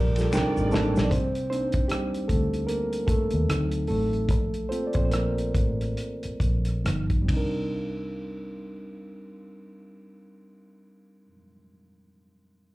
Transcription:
Already playing: fingered electric bass A#1, string section F3 G3 G4, reed electric piano F4 G4 A4 A#4 D5
0.16 reed electric piano F4 A4, snare, ride, shaker
0.31 string section C3 D#3 D5, reed electric piano G3 C4 D4 D#4 A#4 G5, finger snap, shaker
0.35 fingered electric bass C2, snare
0.57 fingered electric bass A1, shaker
0.66 reed electric piano G#4
0.71 reed electric piano G3 A3 A#3 C4 D4 D#4 A4 A5, snare, shaker
0.75 fingered electric bass A1
0.96 fingered electric bass A#1, snare, shaker
1.05 reed electric piano D5
1.11 fingered electric bass C2, reed electric piano C4 C5, kick, closed hi-hat
1.35 closed hi-hat
1.50 reed electric piano A#3 C4 D4 D#4 C5, closed hi-hat
1.72 kick, closed hi-hat
1.88 reed electric piano G3 G4, cross-stick, closed hi-hat
2.14 closed hi-hat
2.28 fingered electric bass D2, reed electric piano A3 A4, kick, closed hi-hat
2.54 closed hi-hat
2.67 reed electric piano A#3 A#4, closed hi-hat
2.93 closed hi-hat
3.07 reed electric piano A3 A4, muted fingered electric bass stroke, kick, closed hi-hat
3.31 fingered electric bass D#2, closed hi-hat
3.48 fingered electric bass D2, reed electric piano F#3 C4 D#4, cross-stick, closed hi-hat
3.71 closed hi-hat
3.87 fingered electric bass A1, reed electric piano A3 A4, open hi-hat
4.13 closed hi-hat
4.29 fingered electric bass A#1, kick, closed hi-hat
4.54 closed hi-hat
4.69 reed electric piano A#3 C4 F4 A4 C5, closed hi-hat
4.87 reed electric piano D5
4.93 fingered electric bass A#1, reed electric piano C4 C5, kick, closed hi-hat
5.05 reed electric piano C5
5.11 reed electric piano A#3 A#4, cross-stick, closed hi-hat
5.38 closed hi-hat
5.55 fingered electric bass A1, kick, closed hi-hat
5.81 cross-stick, closed hi-hat
5.97 closed hi-hat
6.23 muted fingered electric bass stroke, closed hi-hat
6.40 fingered electric bass A#1, kick, closed hi-hat
6.65 cross-stick, closed hi-hat
6.83 fingered electric bass G1, reed electric piano F3 B3 D#4, cross-stick, closed hi-hat
7.10 kick, closed hi-hat
7.22 reed electric piano G3 C4
7.28 fingered electric bass C2, reed electric piano D4, kick, ride
7.33 reed electric piano D#4 A#4

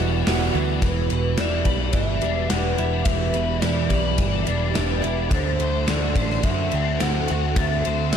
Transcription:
Already playing: clean electric guitar E2 B2 B3 F#4, overdriven electric guitar E3 E4, twelve-string acoustic guitar G3 F#4, soft synth lead E4, string machine F#5 B5 E6
0.00 picked electric bass E1, clean electric guitar E3 G3, overdriven electric guitar G3 B3, twelve-string acoustic guitar B3
0.25 picked electric bass E1, clean electric guitar E3 G3 B3 F#4, overdriven electric guitar E3 G3 B3 E4, twelve-string acoustic guitar G3, snare, open hi-hat
0.52 picked electric bass D2, clean electric guitar E3 G3 B3 F#4, overdriven electric guitar G3 B3 E4, twelve-string acoustic guitar B3
0.81 picked electric bass E1, clean electric guitar E2, overdriven electric guitar E3, twelve-string acoustic guitar B3, string machine G4 E5 B5 D6, soft synth lead B4, kick, ride
1.10 picked electric bass E1, clean electric guitar B2, twelve-string acoustic guitar B3, overdriven electric guitar B4, ride
1.37 picked electric bass E1, clean electric guitar E3, twelve-string acoustic guitar D4, overdriven electric guitar E4, soft synth lead D5, snare, ride
1.65 picked electric bass B1, clean electric guitar G3, twelve-string acoustic guitar G4, overdriven electric guitar B4, kick, ride
1.92 picked electric bass G1, clean electric guitar E3, twelve-string acoustic guitar D4, overdriven electric guitar E4, soft synth lead E5, kick, ride
2.21 picked electric bass E1, clean electric guitar G3, twelve-string acoustic guitar B3, overdriven electric guitar D4, ride
2.48 picked electric bass E1, overdriven electric guitar G3, twelve-string acoustic guitar B3, clean electric guitar D4, soft synth lead F#5, snare, ride
2.77 picked electric bass E1, overdriven electric guitar E4, clean electric guitar E4, twelve-string acoustic guitar G4, ride
3.04 picked electric bass E1, clean electric guitar E2, overdriven electric guitar E3, twelve-string acoustic guitar B3, soft synth lead E5, kick, ride
3.33 picked electric bass E1, clean electric guitar B2, twelve-string acoustic guitar B3, overdriven electric guitar B4, ride
3.60 picked electric bass E1, clean electric guitar E3, twelve-string acoustic guitar D4, overdriven electric guitar E4, soft synth lead D5, snare, ride
3.89 picked electric bass B1, clean electric guitar G3, twelve-string acoustic guitar G4, overdriven electric guitar B4, kick, ride
4.17 picked electric bass G1, clean electric guitar E3, twelve-string acoustic guitar D4, overdriven electric guitar E4, kick, ride
4.45 picked electric bass E1, clean electric guitar G3, twelve-string acoustic guitar B3, overdriven electric guitar D4, ride
4.74 picked electric bass E1, overdriven electric guitar G3, twelve-string acoustic guitar B3, clean electric guitar D4, snare, ride
5.01 picked electric bass E1, overdriven electric guitar E4, clean electric guitar E4, twelve-string acoustic guitar G4, ride
5.29 picked electric bass D2, clean electric guitar D3, overdriven electric guitar D3, twelve-string acoustic guitar F#3, string machine A4 F#5, soft synth lead C5, kick, ride
5.34 string machine C6
5.58 picked electric bass D2, twelve-string acoustic guitar F#3, clean electric guitar A3, overdriven electric guitar C5, ride
5.87 picked electric bass D2, clean electric guitar D3, twelve-string acoustic guitar C4, overdriven electric guitar F#4, soft synth lead D5, snare, ride
6.15 picked electric bass A1, clean electric guitar A3, twelve-string acoustic guitar F#4, overdriven electric guitar C5, kick, ride
6.30 snare
6.42 picked electric bass F#2, clean electric guitar D3, twelve-string acoustic guitar C4, overdriven electric guitar F#4, soft synth lead E5, kick, ride
6.71 picked electric bass D2, twelve-string acoustic guitar F#3, clean electric guitar A3, overdriven electric guitar C4, ride
6.99 picked electric bass D2, twelve-string acoustic guitar A3, overdriven electric guitar A3, clean electric guitar C4, soft synth lead F#5, snare, ride
7.27 picked electric bass D2, clean electric guitar F#4, twelve-string acoustic guitar F#4, overdriven electric guitar F#4, ride
7.54 picked electric bass D2, clean electric guitar D3, overdriven electric guitar D3, twelve-string acoustic guitar F#3, kick, ride
7.59 soft synth lead E5
7.82 twelve-string acoustic guitar F#3, clean electric guitar A3, overdriven electric guitar C5, ride
7.86 picked electric bass D2
8.11 clean electric guitar D3, twelve-string acoustic guitar C4, overdriven electric guitar F#4, snare, ride

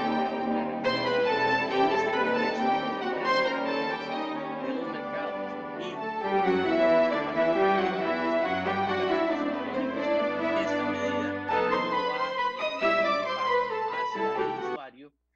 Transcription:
Already playing: cello section D#2, double bass section D#2, viola section G4
0.00 violin section G5
0.07 violin section G3 D#4
0.19 violin section C4
0.30 violin section G3 D#4
0.40 double bass section D#2, cello section D#2, violin section C4
0.51 violin section G3 D#4
0.62 violin section C4
0.73 violin section G3 D#4
0.84 double bass section E1, cello section E2, violin section C4 C6, viola section C5
0.94 violin section G3 E4
1.05 violin section C4 B5, viola section B4
1.17 violin section G3 E4
1.27 double bass section E1, cello section E2, violin section C4 A5, viola section A4
1.39 violin section G3 E4
1.49 violin section C4
1.59 violin section G3 E4
1.71 double bass section E1, cello section E2, violin section C4 G5, viola section G4
1.81 violin section G3 E4
1.91 violin section C4 A5, viola section A4
2.04 violin section G3 E4
2.13 cello section D#2, double bass section D#2, violin section C4 B5, viola section B4
2.24 violin section G3 D#4
2.35 violin section C4 A5, viola section A4
2.48 violin section G3 D#4
2.56 cello section D#2, double bass section D#2, violin section C4 G5, viola section G4
2.71 violin section G3 D#4
2.81 violin section C4
2.91 violin section G3 D#4
3.01 cello section D#2, double bass section D#2, violin section C4 F#5, viola section F#4
3.14 violin section G3 D#4
3.24 violin section C4 C6, viola section C5
3.36 violin section G3 D#4
3.46 double bass section D#2, cello section D#2, violin section G3 C#4 A#5, viola section A#4
3.68 viola section A4, violin section A5
3.91 violin section G3 C#4 G5, viola section G4
4.14 viola section D#4, violin section D#5
4.36 violin section G3 C#4 C#5, viola section C#4
4.59 viola section C4, violin section C5
4.82 cello section D2, double bass section D2, violin section G3 B3 D5, viola section D4
5.30 cello section G2
5.54 cello section E2
5.77 cello section F#2, violin section A3 F#4
5.99 cello section D2 A4, violin section A5
6.22 double bass section G2, viola section G3, cello section G4, violin section G5
6.45 double bass section F#2, viola section F#3, cello section F#4, violin section F#5
6.67 double bass section E2, viola section E3, cello section E4, violin section E5
7.11 double bass section D2, viola section D3, cello section D4, violin section D5
7.34 double bass section E2, viola section E3, cello section E4, violin section E5
7.56 double bass section G2, viola section G3, cello section G4, violin section G5
7.77 double bass section F#2, viola section F#3, cello section F#4, violin section F#5
7.99 double bass section E2, viola section E3, cello section E4, violin section E5
8.43 double bass section F#2, viola section F#3, cello section F#4, violin section F#5
8.65 double bass section G2, viola section G3, cello section G4, violin section G5
8.87 double bass section F#1, viola section D4, cello section F#4, violin section F#5
9.09 cello section E4, violin section E5
9.31 viola section A3 C4, cello section D4, violin section D5
9.53 cello section B3, violin section B4
9.74 cello section C4, viola section E4, violin section C5
9.95 cello section D4, violin section D5
10.19 double bass section G1, viola section B3 D4
10.39 cello section E4, violin section E5
10.62 viola section B3, cello section D4, violin section D5
11.06 viola section B3 D4
11.49 double bass section F#1, viola section B3 D#4, cello section A4, violin section A5
11.71 cello section C5, violin section C6
11.93 cello section B4, violin section B5
12.16 cello section C5, violin section C6
12.37 cello section B4, violin section B5
12.59 cello section D#5, violin section D#6
12.81 double bass section E1, viola section G3 E4, cello section E5, violin section E6
13.03 cello section D5, violin section D6
13.25 cello section C5, violin section C6
13.46 cello section B4, violin section B5
13.70 cello section A4, violin section A5
13.91 cello section B4, violin section B5
14.14 double bass section C2, viola section G3 E4, cello section A4, violin section A5
14.36 viola section A3 F#4, cello section G4, violin section G5
14.58 double bass section D2, viola section B3 G4, cello section F#4, violin section F#5

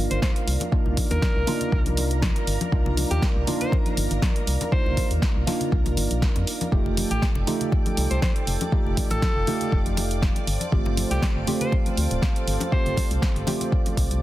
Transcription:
Already playing: synth stab A#3 D4 D#4 F4, analog synth pad A#4 D5 F5, string machine A#4 A#5
0.11 fm bass G1, alto saxophone C5, closed hi-hat
0.22 alto saxophone C5, kick, snare, muted conga, high conga
0.36 closed hi-hat
0.47 fm bass C2, open hi-hat
0.60 closed hi-hat, muted conga, high conga
0.72 synth stab A#3 D4 D#4 F4, kick
0.86 fm bass C2, low conga
0.97 kick, open hi-hat, high conga
1.11 fm bass D#2, alto saxophone A#4, closed hi-hat, muted conga
1.22 kick, snare
1.36 fm bass C2
1.47 synth stab A#3 D4 D#4 F4, open hi-hat, muted conga, high conga, low conga
1.61 closed hi-hat, low conga
1.72 fm bass C2, kick
1.86 closed hi-hat, high conga
1.97 open hi-hat, muted conga
2.11 closed hi-hat
2.22 kick, snare, high conga
2.36 closed hi-hat, muted conga
2.47 fm bass G1, open hi-hat
2.61 closed hi-hat, high conga
2.72 fm bass C2, synth stab A#3 D4 D#4 F4, kick
2.86 muted conga, low conga
2.97 open hi-hat, high conga
3.11 fm bass D#2, alto saxophone G4, closed hi-hat
3.22 kick, snare, muted conga
3.36 fm bass C2
3.47 synth stab A#3 D4 D#4 F4, open hi-hat, high conga, low conga
3.61 alto saxophone C5, closed hi-hat, low conga
3.72 kick, muted conga
3.86 closed hi-hat, high conga
3.97 fm bass G1, open hi-hat
4.11 fm bass G1, closed hi-hat, muted conga
4.22 kick, snare, high conga
4.36 closed hi-hat
4.47 fm bass C2, open hi-hat
4.61 closed hi-hat, muted conga, high conga
4.72 synth stab A#3 D4 D#4 F4, alto saxophone C5, kick
4.86 fm bass C2, low conga
4.97 kick, open hi-hat, muted conga, high conga
5.11 fm bass D#2, closed hi-hat
5.22 kick, snare
5.36 fm bass C2
5.47 synth stab A#3 D4 D#4 F4, snare, open hi-hat, muted conga, high conga, low conga
5.61 closed hi-hat, low conga
5.72 fm bass C2, kick
5.86 closed hi-hat, muted conga, high conga
5.97 fm bass G1, open hi-hat
6.11 fm bass A#1, closed hi-hat
6.22 kick, snare, high conga
6.36 fm bass F2, closed hi-hat, muted conga
6.47 open hi-hat
6.61 closed hi-hat, high conga
6.72 fm bass F1, synth stab A3 D#4 F4 G4, analog synth pad A4 G5, string machine D5 D6, kick
6.86 muted conga, low conga
6.97 open hi-hat, high conga
7.11 fm bass A1, alto saxophone G4, closed hi-hat
7.22 kick, snare
7.35 fm bass F1, muted conga
7.47 synth stab A3 D#4 F4 G4, open hi-hat, high conga, low conga
7.61 closed hi-hat, low conga
7.72 kick, muted conga
7.86 closed hi-hat, high conga
7.97 fm bass C2, open hi-hat
8.11 fm bass C2, alto saxophone C5, closed hi-hat
8.22 alto saxophone C5, kick, snare, muted conga, high conga
8.36 closed hi-hat
8.47 fm bass F1, open hi-hat
8.61 closed hi-hat, muted conga, high conga
8.72 synth stab A3 D#4 F4 G4, analog synth pad F5, kick
8.86 fm bass F1, low conga
8.97 kick, open hi-hat, high conga
9.10 fm bass A1, alto saxophone A4, closed hi-hat, muted conga
9.22 kick, snare
9.36 fm bass F1
9.47 synth stab A3 D#4 F4 G4, open hi-hat, muted conga, high conga, low conga
9.61 closed hi-hat, low conga
9.72 fm bass F1, kick
9.86 closed hi-hat, high conga
9.97 open hi-hat, muted conga
10.11 closed hi-hat
10.22 kick, snare, high conga
10.36 closed hi-hat, muted conga
10.47 fm bass G1, analog synth pad A4 C5 F5, open hi-hat
10.61 closed hi-hat, high conga
10.72 fm bass G1, synth stab A3 C4 F4 G4, kick
10.86 muted conga, low conga
10.97 open hi-hat, high conga
11.11 fm bass C2, alto saxophone G4, closed hi-hat
11.22 kick, snare, muted conga
11.36 fm bass G1
11.47 synth stab A3 C4 F4 G4, open hi-hat, high conga, low conga
11.61 alto saxophone C5, closed hi-hat, low conga
11.72 kick, muted conga
11.86 closed hi-hat, high conga
11.97 fm bass D2, open hi-hat
12.11 fm bass D1, closed hi-hat, muted conga
12.22 kick, snare, high conga
12.36 closed hi-hat
12.47 fm bass G1, open hi-hat
12.60 closed hi-hat, muted conga, high conga
12.72 synth stab A3 C4 F4 G4, alto saxophone C5, kick
12.86 fm bass G1, closed hi-hat, low conga
12.97 kick, open hi-hat, muted conga, high conga
13.11 fm bass C2, closed hi-hat
13.22 kick, snare
13.36 fm bass G1, closed hi-hat
13.47 synth stab A3 C4 F4 G4, open hi-hat, muted conga, high conga, low conga
13.61 closed hi-hat, low conga
13.72 kick
13.86 closed hi-hat, muted conga, high conga
13.97 fm bass C2, kick, open hi-hat
14.11 fm bass C2, closed hi-hat

